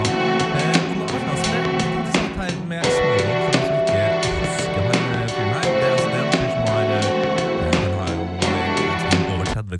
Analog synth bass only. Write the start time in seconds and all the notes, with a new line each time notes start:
0.05 F#1
0.41 F#1
1.10 E1
1.80 F#1
2.49 F#1
2.84 E1
3.89 G1
4.59 E1
5.63 F#1
5.99 F#1
6.68 E1
7.38 F#1
8.07 F#1
8.42 E1
9.47 G1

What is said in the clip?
da. Eh, og noe annet som er litt interessant her med Smålov, for dem som ikke husker han eh, fyren her, det er, altså, det er en fyr som har eh, Han har jo eh, over 30